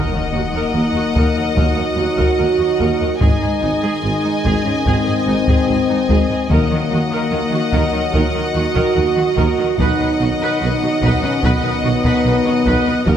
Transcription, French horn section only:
0.00 1.52 A#3 medium
1.55 3.17 F#4 medium
3.21 4.01 D#4 medium
4.03 4.63 D#4 medium
4.64 4.85 C#4 medium
4.85 6.50 C4 medium
6.49 7.96 A#3 medium
8.13 9.74 F#4 medium
9.78 10.60 D#4 medium
10.61 11.21 D#4 medium
11.23 11.43 C#4 medium
11.43 13.07 B3 medium
13.06 13.17 F#4 medium

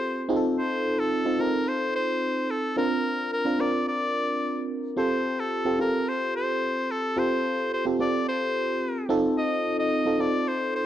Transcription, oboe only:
0.00 0.30 C5 loud
0.58 1.01 C5 loud
0.99 1.42 A4 medium
1.40 1.70 A#4 medium
1.68 1.95 C5 loud
1.96 2.52 C5 loud
2.50 2.77 A4 medium
2.78 3.29 A#4 loud
3.33 3.62 A#4 loud
3.60 3.87 D5 loud
3.88 4.66 D5 loud
4.98 5.41 C5 medium
5.39 5.80 A4 medium
5.81 6.10 A#4 medium
6.08 6.35 C5 medium
6.36 6.93 C5 loud
6.91 7.20 A4 medium
7.18 7.73 C5 loud
7.73 7.85 C5 loud
8.01 8.26 D5 loud
8.29 9.06 C5 loud
9.38 9.76 D#5 loud
9.79 10.22 D#5 loud
10.20 10.49 D5 loud
10.48 10.75 C5 loud
10.75 10.85 C5 loud

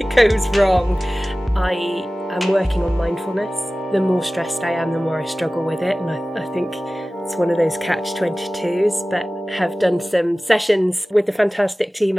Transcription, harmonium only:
0.00 3.31 G3 medium
0.00 3.31 D4 medium
0.00 3.31 F4 medium
0.00 3.31 A4 medium
0.00 7.06 A#4 medium
3.35 7.06 C3 medium
3.35 7.06 C4 medium
3.35 7.06 D#4 medium
3.35 7.06 D5 medium
7.10 10.06 G3 medium
7.10 10.06 D4 medium
7.10 10.06 A4 medium
7.10 10.06 A#4 medium
7.10 10.06 F5 medium

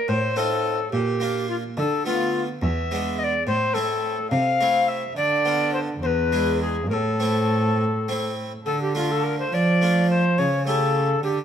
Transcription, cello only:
0.09 0.89 A2 medium
0.93 1.74 A#2 medium
1.78 2.58 D3 medium
2.62 3.43 E2 medium
3.47 4.28 A2 medium
4.32 5.13 C3 medium
5.16 5.98 D3 medium
6.01 6.91 E2 medium
6.89 8.45 A2 soft
8.65 9.48 D3 medium
9.52 10.40 F3 medium
10.38 11.22 C#3 soft
11.22 11.44 D3 medium

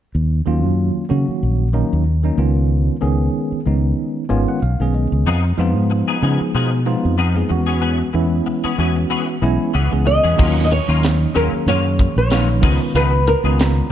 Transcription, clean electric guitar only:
5.27 5.45 F3 medium
5.27 5.44 B3 medium
5.27 5.44 D#4 medium
5.27 5.43 G#4 medium
5.44 muted clean electric guitar stroke soft
5.59 muted clean electric guitar stroke soft
5.90 muted clean electric guitar stroke soft
6.08 6.21 B3 soft
6.08 6.22 D#4 soft
6.08 6.22 G#4 medium
6.22 6.40 F3 soft
6.22 6.40 B3 soft
6.22 6.40 D#4 soft
6.22 6.39 G#4 medium
6.40 muted clean electric guitar stroke soft
6.55 6.73 F3 medium
6.55 6.71 B3 medium
6.55 6.70 D#4 medium
6.55 6.70 G#4 medium
6.71 muted clean electric guitar stroke soft
6.86 muted clean electric guitar stroke soft
7.18 7.36 F3 medium
7.18 7.35 B3 medium
7.18 7.35 D#4 medium
7.18 7.34 G#4 medium
7.36 muted clean electric guitar stroke soft
7.49 muted clean electric guitar stroke soft
7.67 7.80 B3 soft
7.67 7.80 C#4 soft
7.67 7.80 G#4 soft
7.81 8.00 E3 medium
7.81 7.99 B3 medium
7.81 7.99 C#4 medium
7.81 7.98 G#4 medium
7.99 muted clean electric guitar stroke soft
8.13 muted clean electric guitar stroke soft
8.46 muted clean electric guitar stroke soft
8.64 8.78 B3 soft
8.64 8.78 C#4 soft
8.64 8.78 G#4 medium
8.78 8.97 E3 medium
8.78 8.95 B3 medium
8.78 8.95 C#4 medium
8.78 8.95 G#4 medium
8.96 muted clean electric guitar stroke soft
9.10 9.29 E3 medium
9.10 9.27 B3 medium
9.10 9.27 C#4 medium
9.10 9.26 G#4 medium
9.27 muted clean electric guitar stroke soft
9.42 muted clean electric guitar stroke soft
9.74 9.92 E3 medium
9.74 9.91 B3 medium
9.74 9.91 C#4 medium
9.74 9.90 G#4 medium
9.92 muted clean electric guitar stroke soft
10.05 muted clean electric guitar stroke soft
10.24 10.38 B3 soft
10.24 10.37 C#4 soft
10.24 10.38 G#4 medium
10.38 10.56 F#3 medium
10.38 10.56 A#3 medium
10.38 10.55 C#4 medium
10.38 10.55 F4 medium
10.56 muted clean electric guitar stroke soft
10.71 muted clean electric guitar stroke soft
10.89 11.03 A#3 soft
10.89 11.03 C#4 soft
10.89 11.03 F4 soft
11.04 muted clean electric guitar stroke soft
11.35 11.53 F#3 medium
11.35 11.53 A#3 medium
11.35 11.53 C#4 medium
11.35 11.52 F4 medium
11.53 muted clean electric guitar stroke soft
11.68 11.85 F#3 medium
11.68 11.85 A#3 medium
11.68 11.85 C#4 medium
11.68 11.85 F4 medium
11.86 muted clean electric guitar stroke soft
12.00 muted clean electric guitar stroke soft
12.31 12.49 F#3 soft
12.31 12.48 A#3 soft
12.31 12.48 C#4 medium
12.31 12.48 F4 medium
12.49 muted clean electric guitar stroke soft
12.62 12.80 F3 soft
12.62 12.80 B3 medium
12.62 12.80 D#4 medium
12.62 12.80 G#4 medium
12.81 muted clean electric guitar stroke soft
12.95 13.13 F3 medium
12.95 13.12 B3 medium
12.95 13.12 D#4 medium
12.95 13.11 G#4 medium
13.12 muted clean electric guitar stroke soft
13.27 muted clean electric guitar stroke soft
13.45 13.58 B3 soft
13.45 13.58 D#4 soft
13.45 13.58 G#4 soft
13.59 muted clean electric guitar stroke soft

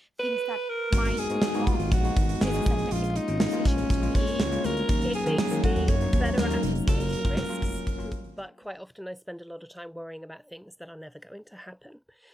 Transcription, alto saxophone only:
0.19 0.71 B4 loud
0.69 1.20 A#4 medium
1.19 1.70 G#4 medium
1.69 1.93 F4 medium
1.93 2.44 F#4 medium
2.43 2.94 G#4 loud
2.92 3.18 F4 medium
3.17 3.68 D#4 medium
3.66 4.17 C#4 medium
4.15 4.67 C#5 loud
4.65 5.14 A#4 loud
5.15 5.61 G#4 loud
5.64 5.90 F#4 medium
5.89 6.40 C#5 loud
6.39 6.63 A#4 medium
6.88 8.33 A#4 loud

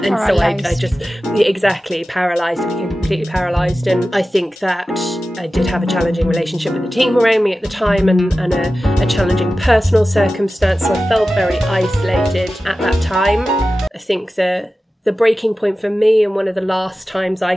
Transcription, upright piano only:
1.23 1.35 F3 medium
1.23 1.35 A#3 medium
1.23 1.36 D#4 medium
1.23 1.36 G#4 medium
2.56 2.99 F3 medium
2.56 3.00 A#3 medium
2.56 3.00 D#4 medium
2.56 3.01 G#4 medium
3.89 4.00 F#3 medium
3.89 4.00 B3 medium
3.89 4.01 F4 medium
3.89 4.01 A#4 medium
4.88 5.31 F3 medium
4.88 5.31 A#3 medium
4.88 5.31 D#4 medium
4.88 5.32 G#4 medium
5.53 5.65 F#3 medium
5.53 5.65 B3 medium
5.53 5.65 F4 soft
5.53 5.66 A#4 medium
5.87 5.98 D#3 medium
5.87 5.98 G#3 medium
5.87 5.99 C#4 medium
5.87 5.99 F#4 medium
6.65 6.84 C#3 medium
6.65 6.85 F#3 medium
6.65 6.85 B3 soft
6.65 6.85 F4 medium
6.98 7.17 C#3 medium
6.98 7.18 F#3 medium
6.98 7.18 B3 soft
6.98 7.18 F4 medium
8.50 8.62 D#3 medium
8.50 8.62 G#3 medium
8.50 8.62 C#4 medium
8.50 8.63 F#4 medium
8.83 9.26 D#3 medium
8.83 9.27 G#3 medium
8.83 9.27 C#4 medium
8.83 9.27 F#4 medium
9.29 9.48 D#3 medium
9.29 9.48 G#3 medium
9.29 9.49 C#4 medium
9.29 9.49 F#4 medium
10.16 10.27 D#3 medium
10.16 10.27 G#3 medium
10.16 10.27 C#4 medium
10.16 10.28 F#4 medium
10.81 10.92 B3 medium
10.81 10.93 E4 medium
10.81 10.93 F#4 medium
10.81 10.93 A#4 medium
10.81 10.95 G#5 medium
10.97 11.16 F#5 medium
11.18 11.28 D#5 medium
11.30 11.49 E5 medium
11.50 11.61 D#5 medium
11.63 11.82 C#5 medium
11.83 11.94 B4 medium
11.96 12.15 A#4 medium
12.13 12.25 C#4 medium
12.13 12.25 F#4 medium
12.13 12.25 G#4 medium
12.13 12.25 B4 medium
12.13 12.23 D#5 loud
12.79 12.91 B3 medium
12.79 12.91 E4 medium
12.79 12.91 F#4 medium
12.79 12.92 A#4 medium
13.15 13.26 A#5 loud
13.28 13.47 G#5 medium
13.46 13.57 C#4 medium
13.46 13.57 F#4 medium
13.46 13.58 G#4 medium
13.46 13.58 B4 medium
13.46 13.59 A#5 loud
13.62 13.81 F#5 medium
13.82 13.88 D#5 medium

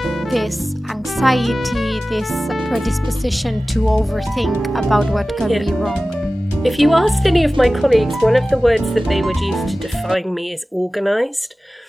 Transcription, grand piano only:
0.04 0.60 F3 medium
0.04 0.60 D4 soft
0.04 0.60 E4 medium
0.04 0.60 C5 medium
1.17 1.32 G3 medium
1.17 1.32 C4 medium
1.17 1.32 E4 medium
1.17 1.32 B4 medium
1.46 1.61 G3 soft
1.46 1.61 C4 soft
1.46 1.61 E4 soft
1.46 1.61 B4 soft
2.29 2.86 F3 medium
2.29 2.86 C4 soft
2.29 2.86 D4 medium
2.29 2.86 A4 medium
4.09 4.17 D5 medium
4.19 4.27 G5 medium
4.27 4.44 B5 medium
4.44 4.80 D3 medium
4.44 4.80 G#3 medium
4.44 4.80 C4 medium
4.44 4.81 G4 medium
4.44 4.55 A5 medium
4.60 4.74 G#5 medium
4.75 4.84 G5 medium
4.81 4.98 D3 medium
4.81 4.98 G#3 medium
4.81 4.98 C4 medium
4.81 4.98 G4 medium
4.87 5.02 F5 medium
5.02 5.12 E5 medium
5.12 5.29 D5 medium
5.28 5.35 A#4 medium
5.39 5.55 D3 medium
5.39 5.55 G#3 soft
5.39 5.55 C4 soft
5.39 5.55 G4 medium
5.66 5.83 D#3 medium
5.66 5.83 G3 soft
5.66 5.83 D4 medium
5.66 5.83 F4 medium
5.71 5.86 D5 medium
5.87 5.96 F5 loud
5.98 6.14 D#5 medium
6.13 6.24 D5 medium
6.52 6.68 D#3 medium
6.52 6.68 G3 soft
6.52 6.68 D4 soft
6.52 6.68 G4 medium
6.81 6.97 D3 medium
6.81 6.97 A3 medium
6.81 6.97 C4 medium
6.81 6.97 F4 medium
6.81 6.98 F5 medium
6.97 7.08 A5 loud
7.11 7.27 G5 medium
7.28 7.38 F5 medium
7.64 7.81 F3 medium
7.64 7.80 G#3 medium
7.64 7.80 B3 soft
7.64 7.81 G#4 medium
7.93 8.09 E3 medium
7.93 8.09 C4 medium
7.93 8.09 D4 medium
7.93 8.10 A4 medium
7.93 8.12 G5 medium
8.13 8.23 B5 loud
8.24 8.40 A5 medium
8.41 8.51 G5 medium
8.79 8.94 G3 medium
8.79 8.94 A#3 medium
8.79 8.95 C#4 soft
8.79 8.95 A4 medium
9.04 9.21 E3 medium
9.04 9.22 C4 medium
9.04 9.22 D4 medium
9.04 9.22 F4 medium
9.04 9.24 A5 medium
9.23 9.34 C6 loud
9.36 9.53 B5 medium
9.49 9.62 E3 medium
9.49 9.62 A3 medium
9.49 9.62 B3 medium
9.49 9.62 E4 medium
9.49 9.50 G#5 medium
9.53 9.59 A5 medium
9.94 10.10 F5 medium
10.10 10.14 D#5 medium

